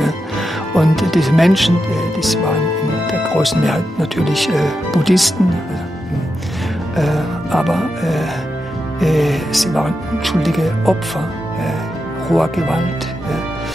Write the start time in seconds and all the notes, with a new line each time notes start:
Already playing: G2 E4 G4 B4 B5
0.10 G1 G2 B3 E4 A4 C5 C6
0.30 G1 G2 E3 G3 E4 G4 B4 B5, concert bass drum, snare
0.52 G1 G2 G3 B3 F4 A4 A5, snare
0.74 G1 G2 B3 E4, snare
0.95 G1 G2 E3 G3 E4 G4 B4 B5, concert bass drum, snare
1.17 G1 G2 G3 B3
1.38 G1 G2 A2 B3 E4
1.46 C4
1.55 C5 C6
1.59 A1 A2 E3 A3 E4 A4 C6, concert bass drum, snare, crash
1.81 A1 A2 A3 C4
2.02 A1 A2 C4 E4
2.22 A1 A2 E3 A3 E4 A4 A5 C6, concert bass drum, snare
2.45 A1 A2 A3 C4
2.67 A1 A2 C4 E4
2.87 A1 A2 E3 A3 E4 C5 E5 C6 E6, concert bass drum, snare
3.10 A1 A2 A3 C4, snare
3.31 A1 A2 C4 E4, snare
3.51 A1 A2 E3 A3 E4 C5 E5 C6 E6, concert bass drum, snare
3.73 A1 A2 A3 C4
3.96 A1 A2 C4 E4
4.00 G2
4.04 B3
4.08 G4
4.13 G2 D5 G5 B5
4.17 G1 D3 D4 G4 G5, concert bass drum, snare, crash
4.39 G1 G2 G3
4.61 G1 G2 B3
4.81 G1 G2 D3 D4 G4 B4 B5, concert bass drum, snare
5.03 G1 G2 G3 E4 G4 G5
5.24 G1 G2 B3 C4 E4 E5
5.30 F2
5.34 C4
5.39 A4
5.43 F1 F5
5.47 F2 C3 F3 C4 F4 F5 A5, concert bass drum, snare
5.56 F2
5.64 F2
5.69 F1 F2 F3 A3
5.78 F2
5.86 F2
5.92 F1 F2 A3 C4
6.01 F2
6.09 F2
6.14 F1 F2 C3 F3, concert bass drum, snare
6.25 F2
6.33 F1 F2 G2 F3 A3
6.41 F2
6.49 F2
6.56 F1 F2 A2 A3 C4 F4 A4
6.64 F2
6.72 F2
6.79 A#1 A#2 F3 D4 F4 A#4 F5 D6, concert bass drum, snare, crash
6.91 F3
7.02 D4 A#4 F5
7.13 A#4
7.23 D4 A#4 F5
7.34 D5
7.44 A#1 A#2 F3 D4 A#4 D5 F5 A#5, concert bass drum, snare
7.56 F6
7.66 D4 A#4 F5 A#5
7.78 D5
7.87 D4 A#4 F5
8.08 C2 C3 G3 E4 G4 C5 E5 C6, concert bass drum, snare
8.19 G3
8.30 E4 G4 E5
8.41 G4
8.51 E4 G4 E5
8.62 G4
8.72 C2 C3 G3 E4 G4 E5 G5, concert bass drum, snare
8.84 E6
8.93 E4 G4 E5 G5
9.04 E5
9.14 E4 G4 E5
9.26 E4
9.36 D2 D3 A3 D4 F4 A4 F5 D6, concert bass drum, snare
9.58 D4 F4 F5
9.69 F4
9.80 D4 F4 F5
9.91 D5
10.01 D2 D3 A3 D4 F4 A4 D5 F5, concert bass drum, snare
10.12 A5
10.23 D4 F4 F5
10.33 D5
10.44 D4 F4 A4 F5
10.55 D4
10.65 A1 A2 A3 E4 A4 C5 E5 C6, concert bass drum, snare
10.76 E3
10.87 C4 E4 A4 E5
10.98 E4
11.09 E4 A4 E5
11.19 C5
11.28 A1 A2 A3 E4 A4 E5, concert bass drum, snare
11.40 A5
11.51 E4 A4 E5
11.61 C5
11.71 E4 G4 A4 A#4 E5
11.83 C4
11.92 C2 C3 G3 E4 G4 C5 E5, concert bass drum, snare, crash
12.04 C4
12.15 G3 E4 G4 E5
12.27 E4
12.37 E4 G4 E5
12.48 E4
12.56 C2 C3 G3 E4 G4 C5 E5, concert bass drum, snare
12.69 G5
12.79 E4 G4 E5
12.89 G4
13.00 E4 G4 E5
13.10 G3
13.21 A#1 A#2 G3 D4 G4 A#4 D5 G5 A#5, concert bass drum, snare
13.32 A#3
13.43 G3 D4 G4 G5
13.64 D4 G4 G5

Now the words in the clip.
Äh. Und diese Menschen, das waren in der großen Mehrheit natürlich Buddhisten, also, hm, aber sie waren unschuldige Opfer äh, roher Gewalt. Äh,